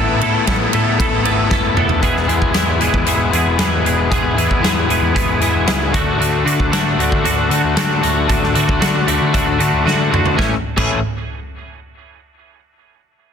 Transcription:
Already playing: picked electric bass A1, overdriven electric guitar A3 B3 E4 A4, tonewheel organ B4 E5 A5 E6
0.20 picked electric bass A2, overdriven electric guitar A3 B3 E4 A4, ride
0.46 picked electric bass A1, overdriven electric guitar A3 B3 E4 A4, kick, snare, ride
0.73 picked electric bass A2, overdriven electric guitar A3 B3 E4 A4, ride
0.98 picked electric bass A1, overdriven electric guitar A3 B3 E4 A4, kick, ride
1.24 picked electric bass G#1, overdriven electric guitar A3 B3 E4 A4, ride
1.50 picked electric bass F#1, overdriven electric guitar A3 B3 E4 A4, kick, snare
1.76 picked electric bass E1, overdriven electric guitar A3 B3 E4 A4, mid tom
1.89 floor tom
2.01 picked electric bass E1, overdriven electric guitar E3 G#3 B3 E4, clean electric guitar G#4, kick, closed hi-hat
2.17 snare
2.28 picked electric bass E2, overdriven electric guitar E3 G#3 B3 E4, clean electric guitar G#4, closed hi-hat
2.42 picked electric bass E1, kick
2.52 picked electric bass E2, overdriven electric guitar E3 G#3 B3 E4, clean electric guitar G#4, snare, closed hi-hat
2.78 picked electric bass E1, overdriven electric guitar E3 G#3 B3 E4, clean electric guitar G#4, closed hi-hat
2.94 picked electric bass E2, kick
3.04 picked electric bass E1, overdriven electric guitar E3 G#3 B3 E4, clean electric guitar G#4, closed hi-hat
3.31 picked electric bass E2, overdriven electric guitar E3 G#3 B3 E4, clean electric guitar G#4, closed hi-hat
3.46 picked electric bass E1
3.57 overdriven electric guitar E3 G#3 B3 E4, clean electric guitar G#4, snare, closed hi-hat
3.83 picked electric bass E1, overdriven electric guitar E3 G#3 B3 E4, clean electric guitar G#4, closed hi-hat
4.10 picked electric bass E1, overdriven electric guitar E3 G#3 B3 E4, clean electric guitar G#4, kick, closed hi-hat
4.35 picked electric bass E2, overdriven electric guitar E3 G#3 B3 E4, clean electric guitar G#4, closed hi-hat
4.51 picked electric bass E1, kick
4.61 picked electric bass E2, overdriven electric guitar E3 G#3 B3 E4, clean electric guitar G#4, snare, closed hi-hat
4.88 picked electric bass E1, overdriven electric guitar E3 G#3 B3 E4, clean electric guitar G#4, closed hi-hat
5.01 picked electric bass E2
5.14 picked electric bass E1, overdriven electric guitar E3 G#3 B3 E4, clean electric guitar G#4, kick, closed hi-hat
5.40 picked electric bass E2, overdriven electric guitar E3 G#3 B3 E4, clean electric guitar G#4, closed hi-hat
5.54 picked electric bass E1
5.66 picked electric bass C#2, overdriven electric guitar E3 G#3 B3 E4, clean electric guitar G#4, snare, closed hi-hat
5.91 picked electric bass D2, overdriven electric guitar D3 A3 D4 F#4, kick, closed hi-hat
6.17 picked electric bass D2, overdriven electric guitar D3 A3 D4 F#4
6.21 closed hi-hat
6.44 overdriven electric guitar D3 A3 D4 F#4, picked electric bass D3, closed hi-hat
6.60 picked electric bass D2, kick
6.71 overdriven electric guitar D3 A3 D4 F#4, picked electric bass D3, snare, closed hi-hat
6.97 picked electric bass D2, overdriven electric guitar D3 A3 D4 F#4, closed hi-hat
7.12 picked electric bass D3, kick
7.24 picked electric bass D2, overdriven electric guitar D3 A3 D4 F#4, closed hi-hat
7.49 overdriven electric guitar D3 A3 D4 F#4, picked electric bass D3, closed hi-hat
7.64 picked electric bass D2
7.75 overdriven electric guitar D3 A3 D4 F#4, picked electric bass D3, snare, closed hi-hat
8.02 picked electric bass D2, overdriven electric guitar D3 A3 D4 F#4, closed hi-hat
8.27 picked electric bass D2, overdriven electric guitar D3 A3 D4 F#4, kick, closed hi-hat
8.44 snare
8.54 overdriven electric guitar D3 A3 D4 F#4, picked electric bass D3, closed hi-hat
8.69 picked electric bass D2, kick
8.81 overdriven electric guitar D3 A3 D4 F#4, picked electric bass D3, snare, closed hi-hat
9.07 picked electric bass D2, overdriven electric guitar D3 A3 D4 F#4, closed hi-hat
9.21 picked electric bass D3
9.33 picked electric bass D2, overdriven electric guitar D3 A3 D4 F#4, kick, closed hi-hat
9.59 overdriven electric guitar D3 A3 D4 F#4, picked electric bass D3, closed hi-hat
9.73 picked electric bass D2
9.85 overdriven electric guitar D3 A3 D4 F#4, picked electric bass D3, snare
10.11 picked electric bass D2, overdriven electric guitar D3 A3 D4 F#4, mid tom
10.25 floor tom
10.37 picked electric bass A1, overdriven electric guitar A2 E3 A3 C#4 E4, clean electric guitar G#4, kick, snare
10.77 picked electric bass A1, overdriven electric guitar A2 E3 A3 C#4 E4, clean electric guitar G#4, kick, crash

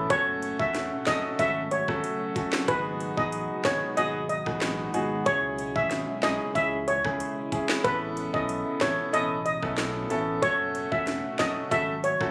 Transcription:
Already playing: ambient pad A3
0.10 sub bass F#1, ambient pad C#3 F#4, grand piano A3 C#4 F#4 A4, steel pan C#5, kick, closed hi-hat
0.42 closed hi-hat
0.59 sub bass E1, grand piano A3 C#4 F#4 A4, steel pan E5, kick
0.75 snare, closed hi-hat
1.06 sub bass F#1, grand piano A3 C#4 F#4 A4, steel pan D#5, kick, snare, clap, closed hi-hat
1.39 sub bass G#1, grand piano A3 C#4 F#4 A4, steel pan E5, kick, closed hi-hat
1.71 steel pan C#5, closed hi-hat
1.88 sub bass G#1, grand piano A3 C#4 F#4 A4, kick, cross-stick
2.04 closed hi-hat
2.36 grand piano A3 C#4 F#4 A4, kick, closed hi-hat
2.53 snare, clap
2.68 sub bass G#1, ambient pad B2 G#3, grand piano B3 D#4 F#4 G#4, steel pan B4, kick, closed hi-hat
3.00 closed hi-hat
3.17 sub bass A1, grand piano B3 D#4 F#4 G#4, steel pan D#5, kick
3.32 closed hi-hat
3.65 sub bass G#1, grand piano B3 D#4 F#4 G#4, steel pan C#5, kick, snare, clap, closed hi-hat
3.97 sub bass G#1, grand piano B3 D#4 F#4 G#4, steel pan D#5, closed hi-hat
4.29 steel pan D#5, closed hi-hat
4.46 sub bass A1, grand piano B3 D#4 F#4 G#4, kick, cross-stick
4.61 snare, clap, closed hi-hat
4.94 sub bass G#1, grand piano B3 D#4 F#4 G#4, closed hi-hat
5.26 sub bass C#2, ambient pad C#3 E4, grand piano G#3 C#4 E4 G#4, steel pan C#5, kick, closed hi-hat
5.58 closed hi-hat
5.75 sub bass G#1, grand piano G#3 C#4 E4 G#4, steel pan E5, kick
5.91 snare, closed hi-hat
6.23 sub bass B1, grand piano G#3 C#4 E4 G#4, steel pan D#5, snare, clap, closed hi-hat
6.55 sub bass C#2, grand piano G#3 C#4 E4 G#4, steel pan E5, kick, closed hi-hat
6.88 steel pan C#5, closed hi-hat
7.04 sub bass C#2, grand piano G#3 C#4 E4 G#4, kick, cross-stick
7.20 closed hi-hat
7.52 grand piano G#3 C#4 E4 G#4, kick, closed hi-hat
7.69 snare, clap
7.84 sub bass A1, ambient pad B2 A3 C#4, grand piano B3 C#4 E4 A4, steel pan B4, kick, closed hi-hat
8.17 closed hi-hat
8.33 sub bass B1, grand piano B3 C#4 E4 A4, steel pan D#5, kick
8.49 closed hi-hat
8.81 sub bass A1, grand piano B3 C#4 E4 A4, steel pan C#5, kick, snare, clap, closed hi-hat
9.13 sub bass A1, grand piano B3 C#4 E4 A4, steel pan D#5, closed hi-hat
9.46 steel pan D#5, closed hi-hat
9.63 sub bass B1, grand piano B3 C#4 E4 A4, kick, cross-stick
9.77 snare, clap, closed hi-hat
10.10 sub bass A1, grand piano B3 C#4 E4 A4, closed hi-hat
10.42 sub bass F#1, ambient pad C#3 F#4, grand piano A3 C#4 F#4 A4, steel pan C#5, kick, closed hi-hat
10.75 closed hi-hat
10.91 sub bass E1, grand piano A3 C#4 F#4 A4, steel pan E5, kick
11.07 snare, closed hi-hat
11.39 sub bass F#1, grand piano A3 C#4 F#4 A4, steel pan D#5, kick, snare, clap, closed hi-hat
11.71 sub bass G#1, grand piano A3 C#4 F#4 A4, steel pan E5, kick, closed hi-hat
12.04 steel pan C#5, closed hi-hat
12.20 sub bass G#1, grand piano A3 C#4 F#4 A4, kick, cross-stick

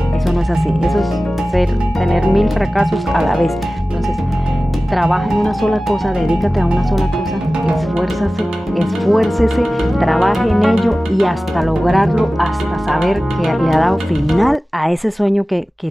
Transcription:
Already playing: upright bass F1
0.00 grand piano D#3 A#3 C4 A#4
0.13 grand piano D#5, high conga
0.27 high conga, low agogo
0.41 upright bass A#1, high conga, low agogo
0.55 high conga, low conga, low agogo
0.68 grand piano C#3 G#3 C4, high conga, low conga
0.83 upright bass A#1, grand piano G#4 C#5 F5 G#5, high conga, low agogo
0.97 grand piano F4 A#4 C#5 F5, high conga
1.10 grand piano C#3 G#3 C4 D#4 D#5, high conga, low agogo
1.25 grand piano C#4 G#4 A#4 C#5, high conga
1.38 high conga, low agogo
1.52 upright bass F#1, high conga
1.66 grand piano F3 G#3 A#3, high conga, low agogo
1.80 high conga, low agogo
1.95 upright bass F1, grand piano A#4 F5 F#5 A#5, high conga
2.08 grand piano F#4 A#4 C#5 F#5, high conga, low agogo
2.23 grand piano D#3 A#3 C4 F4 A#4 C5 F5, high conga, low agogo
2.37 grand piano D#4 A#4 C5 D#5, high conga
2.51 high conga, low agogo
2.65 upright bass A#1, high conga, low agogo
2.79 high conga, low conga, low agogo
2.92 high conga, high timbale
3.06 upright bass A#1, grand piano C#5 G#5 A#5 C#6, high conga, low timbale, low agogo
3.20 grand piano C#3 G#3 C4 A#4 C#5 F5 A#5, high conga, low timbale
3.34 grand piano G#4 C#5 F5 G#5, high conga, low agogo
3.48 grand piano F4 A#4 C#5 F5, high conga
3.62 high conga, low agogo
3.77 upright bass F#1, high conga
3.90 grand piano F3 G#3 A#3, high conga, low agogo
4.04 high conga, low agogo
4.18 upright bass F1, high conga, low timbale
4.32 high conga, low agogo
4.46 grand piano D#3 A#3 C4, high conga, low agogo
4.61 high conga
4.74 high conga, low agogo
4.88 upright bass A#1, high conga, low agogo
5.02 high conga, low conga, low agogo
5.16 grand piano C#3 G#3 C4 F#5, high conga
5.30 upright bass A#1, grand piano A#5, high conga, low agogo
5.44 grand piano G5, high conga
5.58 grand piano C#3 G#3 C4 G#5, high conga, low agogo
5.69 grand piano F#5
5.73 high conga
5.78 grand piano G#5
5.86 grand piano A#5, high conga, low agogo
6.01 upright bass F#1, grand piano F#5, high conga
6.14 grand piano F3 G#3 A#3 F5, high conga, low agogo
6.28 high conga, low agogo
6.42 upright bass F1, high conga
6.57 high conga, low agogo
6.71 grand piano D#3 A#3 C4, high conga, low agogo
6.85 grand piano F#5, high conga
6.98 grand piano G#5, high conga, low agogo
7.12 upright bass A#1, grand piano G#5, high conga, high timbale, low agogo
7.26 grand piano C#3 G#3 C4, high conga, low agogo
7.41 low conga, low timbale
7.55 upright bass A#1, trombone A#3, low timbale, low agogo
7.63 low conga
7.69 low timbale
7.73 low conga
7.82 grand piano F3 G#3 C4 C#4, trombone G#3, high conga
7.96 high conga, high timbale
8.10 grand piano F3 G#3 C4 C#4, trombone G#3, high conga, high timbale
8.24 upright bass F2, high conga
8.38 grand piano F3 G#3 C4 C#4, trombone F3, high conga, high timbale
8.53 high conga, high timbale
8.66 upright bass F#2, grand piano F3 G#3 C4 D#4, trombone G#3, high conga, low timbale
8.81 high conga, high timbale
8.94 grand piano E3 G#3 A#3 D#4, trombone A#3, high conga, high timbale
9.09 trombone C4, high conga
9.22 grand piano E3 G#3 A#3 D#4, trombone A#3, high conga, high timbale
9.37 upright bass C#2, high conga
9.51 grand piano E3 G#3 A#3 D#4, high conga, high timbale
9.65 upright bass C2, high conga, high timbale
9.78 upright bass B1, grand piano E3 G#3 A#3 D#4, high conga, high timbale
9.93 trombone C#4, high conga
10.06 grand piano F#3 A#3 C#4 D#4, trombone A#3, high conga
10.21 high conga, high timbale
10.35 grand piano F#3 A#3 C#4 F4, trombone B3, high conga, high timbale
10.49 upright bass F#2, trombone B3, high conga
10.62 grand piano F#3 A#3 C#4 F#4, trombone C#4, high conga, high timbale
10.77 trombone A#3, high timbale
10.91 upright bass D#2, grand piano F#3 A#3 C#4 D#4, high conga
11.06 high conga, high timbale
11.19 grand piano F#3 A#3 C#4 F4, trombone G#3, high conga, high timbale
11.34 trombone F#3, high conga
11.47 grand piano F#3 A#3 C#4 G#4, high conga, high timbale
11.61 upright bass G#1, high conga
11.75 grand piano F#3 A#3 C4 F4, high conga, high timbale
11.89 upright bass C2, low conga, high timbale
12.03 upright bass C#2, grand piano F#3 A#3 C4 F4, trombone A#3, low conga
12.17 low conga, low timbale
12.31 grand piano F3 G#3 C4 D#4, trombone G#3, high conga
12.46 high conga, high timbale
12.60 grand piano F3 G#3 C4 D#4, trombone G#3, high conga, high timbale
12.74 upright bass G#1, high conga
12.87 grand piano F3 G#3 C4 F4, trombone F3, high conga, high timbale
13.02 high conga, high timbale
13.15 upright bass C2, grand piano F3 G#3 C4 D#4, trombone G#3, high conga
13.30 high conga, high timbale
13.44 grand piano F#3 A#3 D4 D#4, trombone A#3, high conga, high timbale
13.59 trombone C4, high conga
13.72 grand piano F#3 A#3 D4 D#4, trombone A#3, high conga, high timbale
13.87 upright bass F2, high conga
14.00 grand piano A3 C4 C#4 D#4, high conga, high timbale
14.15 upright bass C2, high conga, high timbale
14.28 upright bass A#1, grand piano A3 C4 C#4 D#4, trombone A#3, high conga, high timbale
14.43 high conga

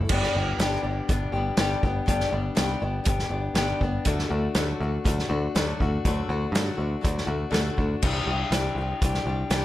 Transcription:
Already playing: steel-string acoustic guitar E3 A3 E4 A4
0.09 picked electric bass G1, steel-string acoustic guitar G2 D3 G3 B3 D4 G4, kick, crash
0.23 snare
0.35 picked electric bass G1, steel-string acoustic guitar B3 D4 G4
0.40 steel-string acoustic guitar G3
0.59 picked electric bass G1, steel-string acoustic guitar G2 D3 G3 B3 D4 G4, snare, closed hi-hat
0.83 picked electric bass G1, steel-string acoustic guitar G3 B3 D4 G4
1.09 picked electric bass G1, steel-string acoustic guitar G3 B3 D4 G4, kick, closed hi-hat
1.32 picked electric bass G1, steel-string acoustic guitar B3 D4 G4
1.37 steel-string acoustic guitar G3
1.57 picked electric bass G1, steel-string acoustic guitar G2 D3 G3 B3 D4 G4, snare, closed hi-hat
1.83 picked electric bass G1, steel-string acoustic guitar B3 D4 G4, kick
1.87 steel-string acoustic guitar G3
2.06 picked electric bass G1, steel-string acoustic guitar G2 D3 G3 B3 D4 G4, kick, closed hi-hat
2.20 snare
2.30 picked electric bass G1, steel-string acoustic guitar G3 B3 D4 G4
2.55 picked electric bass C2, steel-string acoustic guitar G2 D3 G3 B3 D4 G4, snare, closed hi-hat
2.80 picked electric bass G1, steel-string acoustic guitar G3 B3 D4 G4
3.04 picked electric bass G1, steel-string acoustic guitar G3 B3 D4, kick, closed hi-hat
3.09 steel-string acoustic guitar G4
3.19 snare
3.30 picked electric bass G1, steel-string acoustic guitar G3 B3 D4 G4
3.54 picked electric bass G1, steel-string acoustic guitar G2 D3 G3 B3 D4 G4, snare, closed hi-hat
3.81 picked electric bass G1, steel-string acoustic guitar G3 B3 D4 G4, kick
4.05 picked electric bass D2, steel-string acoustic guitar D3 F#3 A3 D4 F#4, kick, closed hi-hat
4.19 snare
4.30 picked electric bass D2, steel-string acoustic guitar D4 F#4
4.34 steel-string acoustic guitar A3
4.55 picked electric bass D2, steel-string acoustic guitar D3 F#3 A3 D4 F#4, snare, closed hi-hat
4.80 picked electric bass D2, steel-string acoustic guitar A3 D4 F#4
5.04 picked electric bass D2, steel-string acoustic guitar F#3 A3 D4 F#4, kick, closed hi-hat
5.19 snare
5.29 picked electric bass D2, steel-string acoustic guitar A3 D4 F#4
5.55 picked electric bass D2, steel-string acoustic guitar D3 F#3 A3 D4 F#4, snare, closed hi-hat
5.80 picked electric bass D2, steel-string acoustic guitar A3 D4 F#4, kick
6.05 picked electric bass D2, steel-string acoustic guitar D3 F#3 A3 D4 F#4, kick, closed hi-hat
6.29 picked electric bass D2, steel-string acoustic guitar A3 D4 F#4
6.52 picked electric bass G2, steel-string acoustic guitar D3 F#3 A3, snare, closed hi-hat
6.56 steel-string acoustic guitar D4 F#4
6.77 picked electric bass D2, steel-string acoustic guitar A3 D4 F#4
7.01 picked electric bass D2, steel-string acoustic guitar F#3 A3 D4 F#4, kick, closed hi-hat
7.18 snare
7.26 picked electric bass D2, steel-string acoustic guitar A3 D4 F#4
7.51 picked electric bass D2, steel-string acoustic guitar D3 F#3 A3 D4 F#4, snare, closed hi-hat
7.77 picked electric bass D2, steel-string acoustic guitar A3 D4 F#4, kick
8.02 picked electric bass C2, steel-string acoustic guitar C3 E3 G3 D4 G4, kick, crash
8.26 picked electric bass C2, steel-string acoustic guitar D4 G4
8.31 steel-string acoustic guitar G3
8.51 picked electric bass C2, steel-string acoustic guitar C3 E3 G3 D4 G4, snare, closed hi-hat
8.75 picked electric bass C2, steel-string acoustic guitar G4
8.81 steel-string acoustic guitar G3 D4
9.02 picked electric bass C2, steel-string acoustic guitar E3 G3 D4 G4, kick, closed hi-hat
9.14 snare
9.26 picked electric bass C2, steel-string acoustic guitar G3 D4 G4
9.50 picked electric bass C2, steel-string acoustic guitar C3 E3 G3 D4 G4, snare, closed hi-hat

